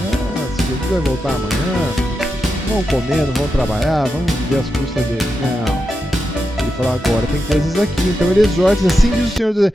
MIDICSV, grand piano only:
0, 0, Header, 1, 2, 480
1, 0, Start_track
1, 0, Tempo, 461538
1, 136, Time_signature, 4, 2, 24, 8
1, 9753, End_track
2, 0, Start_track
2, 0, Title_t, "Grand piano"
2, 0, Program_c, 0, 0
2, 0, Note_on_c, 0, 74, 87
2, 121, Note_on_c, 0, 71, 89
2, 144, Note_off_c, 0, 74, 0
2, 823, Note_off_c, 0, 71, 0
2, 839, Note_on_c, 0, 71, 89
2, 1294, Note_off_c, 0, 71, 0
2, 1320, Note_on_c, 0, 69, 90
2, 1774, Note_off_c, 0, 69, 0
2, 1803, Note_on_c, 0, 71, 106
2, 2281, Note_on_c, 0, 74, 114
2, 2304, Note_off_c, 0, 71, 0
2, 2999, Note_on_c, 0, 76, 101
2, 3031, Note_off_c, 0, 74, 0
2, 3222, Note_off_c, 0, 76, 0
2, 3238, Note_on_c, 0, 76, 111
2, 3961, Note_on_c, 0, 74, 100
2, 3989, Note_off_c, 0, 76, 0
2, 5127, Note_off_c, 0, 74, 0
2, 5158, Note_on_c, 0, 74, 100
2, 5613, Note_off_c, 0, 74, 0
2, 5641, Note_on_c, 0, 78, 101
2, 5880, Note_on_c, 0, 79, 113
2, 5896, Note_off_c, 0, 78, 0
2, 6111, Note_off_c, 0, 79, 0
2, 6121, Note_on_c, 0, 76, 102
2, 6604, Note_on_c, 0, 74, 91
2, 6624, Note_off_c, 0, 76, 0
2, 6833, Note_off_c, 0, 74, 0
2, 6842, Note_on_c, 0, 76, 105
2, 7308, Note_off_c, 0, 76, 0
2, 7324, Note_on_c, 0, 76, 98
2, 7776, Note_off_c, 0, 76, 0
2, 7800, Note_on_c, 0, 74, 103
2, 8506, Note_off_c, 0, 74, 0
2, 8521, Note_on_c, 0, 74, 99
2, 9002, Note_on_c, 0, 71, 92
2, 9024, Note_off_c, 0, 74, 0
2, 9455, Note_off_c, 0, 71, 0
2, 9483, Note_on_c, 0, 74, 109
2, 9753, Note_off_c, 0, 74, 0
2, 9753, End_track
0, 0, End_of_file